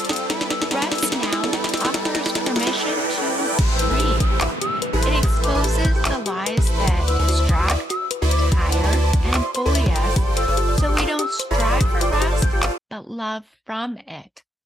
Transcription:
Already playing: G3 C4 F4 A4, riser
0.05 G3, closed hi-hat
0.09 C4 F4 A4 C5 D5 G5 E6, snare, closed hi-hat
0.13 closed hi-hat
0.16 closed hi-hat
0.29 G3 B3 D4 E4 A4 B4 D5 G5 B5, snare, closed hi-hat
0.41 snare
0.50 E6, snare, closed hi-hat
0.60 G3 B3 E4 A4 B4 D5 A5, snare
0.70 G3 B3 E4 A4 B4 D5 G5 B5, snare, closed hi-hat
0.82 snare, closed hi-hat
0.92 E6, snare, closed hi-hat
0.95 closed hi-hat
0.98 G3 B3, closed hi-hat
1.03 E4 A4 B4 D5 A5, snare
1.11 G3 B3 E4 A4 B4 D5 G5 B5, snare, closed hi-hat
1.23 snare
1.33 E6, snare, closed hi-hat
1.43 G3 B3 E4 A4 B4 D5 A5, snare
1.52 G3 B3 E4 A4 B4 D5 G5 B5, snare, closed hi-hat
1.64 snare, closed hi-hat
1.69 closed hi-hat
1.74 E6, snare, closed hi-hat
1.77 closed hi-hat
1.80 G3 B3, closed hi-hat
1.85 E4 A4 B4 D5 A5, snare
1.93 G3 B3 E4 A4 B4 D5 G5 B5, snare, closed hi-hat, noise sweep
2.05 snare
2.14 G3 B3 E4 A4 B4 D5 G5 B5, snare, closed hi-hat
2.26 snare
2.34 G3 B3 E4 A4 B4 D5 G5 B5, snare, closed hi-hat
2.46 snare, closed hi-hat
2.55 G3 B3 E4 A4 B4 D5 G5 B5, snare, closed hi-hat
2.60 closed hi-hat
2.63 closed hi-hat
2.67 snare
2.76 E4 A4 B4 D5 G5
2.97 E4 A4 B4 D5 G5
3.18 E4 A4 B4 D5 G5
3.38 E4 A4 B4 D5 G5
3.59 A1 E4 G4 B4 C5 C6, kick, closed hi-hat, crash, downlifter
3.79 B4 E6, closed hi-hat
3.90 A1 E4 A4 B4 C5 A5
4.00 G4, closed hi-hat
4.11 C5
4.20 A1 E4 A4 B4 C5 G5 E6, kick, closed hi-hat
4.31 G4
4.41 A1 E4 A4 B4 C5 E5, clap, closed hi-hat
4.61 G4 E6, closed hi-hat
4.82 B4, closed hi-hat
4.93 A1 E4 G4 A4 B4 C5 B5
5.03 C6, closed hi-hat
5.14 C5 C6
5.23 A1 E4 G4 A4 G5 E6, kick, closed hi-hat
5.44 B4 D6, closed hi-hat
5.55 A1 E4 A4 B4 C5 A5 D6
5.64 G4, closed hi-hat
5.75 C5
5.85 A1 E4 A4 B4 C5 G5 G6, kick, closed hi-hat
5.96 G4 G6
6.05 A1 E4 A4 B4 C5 E5, clap, closed hi-hat
6.26 G4, closed hi-hat
6.46 B4, closed hi-hat
6.57 A1 E4 G4 A4 B4 C5 B5, kick
6.67 closed hi-hat
6.78 C5
6.87 D2 F#4 D5 F#5 C6, kick, closed hi-hat
7.08 B4 E6, closed hi-hat
7.19 D2 E4 B4 C5 D5 A5
7.29 F#4, closed hi-hat
7.40 C5
7.49 D2 E4 B4 C5 F#5 E6, kick, closed hi-hat
7.60 F#4
7.70 D2 E4 B4 C5 D5 E5, clap, closed hi-hat
7.90 F#4 E6, closed hi-hat
8.11 B4, closed hi-hat
8.22 D2 E4 F#4 B4 C5 D5 B5
8.31 D6, closed hi-hat
8.42 C5
8.52 D2 E4 F#4 D5 C6, kick, closed hi-hat
8.72 B4 A5, closed hi-hat
8.83 D2 E4 B4 C5 D5 A5
8.93 F#4, closed hi-hat
9.04 C5
9.13 D2 E4 B4 C5 F#5, kick, closed hi-hat
9.25 F#4
9.34 D2 E4 B4 C5 D5 E5 C6, clap, closed hi-hat
9.55 C5 C6, closed hi-hat
9.66 D2 E4 A4 B4 C5 D5 B5 C6
9.75 E5, closed hi-hat
9.86 G1 F4 A4 C5 D5 G5, kick
9.96 G5 C6, closed hi-hat
10.07 C5
10.16 G1 G4 A4 D5 G5 C6, kick, closed hi-hat
10.27 G4
10.37 C5 E6, closed hi-hat
10.48 G1 F4 A4 C5 D5 A5
10.57 G4, closed hi-hat
10.68 D5
10.78 G1 F4 A4 C5 D5 G5 E6, kick, closed hi-hat
10.89 G4
10.98 G1 F4 A4 C5 D5 F5, clap, closed hi-hat
11.19 G4 E6, closed hi-hat
11.39 C5, closed hi-hat
11.51 G1 F4 A4 C5 D5 B5
11.60 C6, closed hi-hat
11.71 D5 C6
11.81 G1 G4 E6, kick, closed hi-hat
11.92 G4
12.01 C5 D6, closed hi-hat
12.12 G1 F4 A4 C5 D5 A5 D6
12.22 G4, closed hi-hat
12.33 D5
12.42 G1 F4 A4 C5 D5 G5 G6, kick, closed hi-hat
12.53 G4 G6
12.63 G1 F4 A4 C5 D5 F5, clap, closed hi-hat

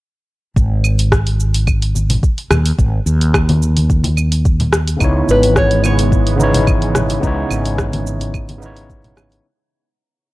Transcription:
0.56 G#1, kick, cabasa
0.84 cabasa, claves
0.99 open hi-hat, cabasa
1.12 kick, cross-stick, cabasa
1.27 open hi-hat
1.40 cabasa
1.54 open hi-hat, cabasa
1.67 kick, cabasa, claves
1.82 open hi-hat
1.95 high conga, cabasa
2.10 open hi-hat, high conga, low conga, cabasa
2.23 kick, cabasa
2.38 open hi-hat
2.51 D#2, cross-stick, low conga, cabasa, claves
2.66 open hi-hat, cabasa
2.79 G#1, kick, cabasa
3.06 D#2, cabasa
3.21 open hi-hat, cabasa
3.34 kick, cross-stick, cabasa, claves
3.49 open hi-hat, high conga
3.62 cabasa
3.77 open hi-hat, high conga, cabasa
3.90 kick, cabasa
4.04 open hi-hat, high conga
4.17 cabasa, claves
4.32 open hi-hat, cabasa
4.45 kick, cabasa
4.60 open hi-hat, low conga
4.73 cross-stick, cabasa
4.88 open hi-hat, cabasa
4.97 C#3 G#3 B3 D#4, claves
5.01 C#2 E3 E4 C#5, kick, cabasa
5.29 G#1 B4, cabasa
5.43 open hi-hat, cabasa
5.56 C#5, kick, cross-stick, cabasa
5.71 open hi-hat
5.84 C#5, cabasa, claves
5.99 open hi-hat, cabasa
6.12 kick, cabasa
6.27 open hi-hat
6.36 C#3 B3 D#4, high conga
6.40 E4 C#5, cabasa
6.53 open hi-hat, high conga, low conga, cabasa
6.67 kick, cabasa, claves
6.82 open hi-hat
6.95 cross-stick, low conga, cabasa
7.10 open hi-hat, cabasa
7.19 C#2 C#3 B3 D#4, kick
7.23 E4 C#5, cabasa
7.51 G#1, cabasa, claves
7.65 open hi-hat, cabasa
7.78 kick, cross-stick, cabasa
7.93 open hi-hat, high conga
8.07 cabasa
8.21 open hi-hat, high conga, cabasa
8.34 kick, cabasa, claves
8.49 open hi-hat, high conga
8.58 C#3 B3
8.62 D#4 E4 C#5, cabasa
8.77 open hi-hat, cabasa
8.90 kick, cabasa
9.04 open hi-hat, low conga
9.17 cross-stick, cabasa, claves
9.32 open hi-hat, cabasa

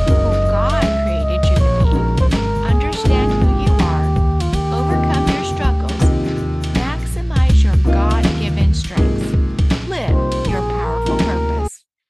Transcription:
Already playing: D#5
0.06 F#1 D#3 G#3 C#4 F#4 A#4, kick, ride, shaker
0.32 snare, shaker
0.45 low conga, shaker
0.69 E5, ride, shaker
0.82 C#2, snare, hi-hat pedal, ride, shaker
1.07 shaker
1.19 D#5, low conga, shaker
1.43 kick, ride, high conga, shaker
1.56 A#1 C#5, kick, ride, shaker
1.80 kick, shaker
1.85 A#4
1.91 D#3 G#3 C#4 F#4 A#4, shaker
2.17 C5, kick, ride, high conga, shaker
2.30 G#1 A#4, snare, hi-hat pedal, ride, shaker
2.55 high conga, shaker
2.68 G#4, kick, low conga, shaker
2.92 A4, muted upright bass stroke, snare, ride, shaker
3.03 G#1 C3 F3 A#3 D#4 G#4, kick, ride, shaker
3.08 G#4
3.28 snare, shaker
3.42 G4, kick, low conga, shaker
3.66 G#4, kick, ride, shaker
3.79 D#2 G4, snare, hi-hat pedal, ride, shaker
4.04 shaker
4.16 kick, low conga, shaker
4.40 F4, ride, high conga, shaker
4.53 D#2 G4, ride, shaker
4.77 shaker
4.89 C3 F3 A#3 D#4 G4, shaker
5.14 ride, high conga, shaker
5.26 F2, snare, hi-hat pedal, ride, shaker
5.51 high conga, shaker
5.63 D2, low conga, shaker
5.87 snare, ride, shaker
5.99 D#2 C3 F3 A#3 D#4, kick, ride, shaker
6.03 G4
6.24 snare, shaker
6.37 low conga, shaker
6.61 ride, shaker
6.75 A#1, snare, hi-hat pedal, ride, shaker
7.00 shaker
7.12 low conga, shaker
7.36 kick, ride, high conga, shaker
7.49 C#2, kick, ride, shaker
7.73 kick, shaker
7.84 C3 F3 A#3 D#4, shaker
7.88 F4
8.10 ride, high conga, shaker
8.22 D#2, snare, hi-hat pedal, ride, shaker
8.47 high conga, shaker
8.60 kick, low conga, shaker
8.84 muted upright bass stroke, ride, shaker
8.95 G#1 C3 F3 A#3 D#4, kick, ride
8.99 G#4
9.21 snare
9.34 kick
9.59 kick, ride
9.70 A#1, snare, hi-hat pedal, ride
10.06 C2 C3 F3 A#3 D#4 G4, kick
10.12 C5
10.32 ride
10.45 A#1 G#4, ride
10.84 A#4
11.05 C3 F3 A#3 D#4, ride
11.09 G4
11.19 D2, snare, hi-hat pedal, ride
11.59 G#4

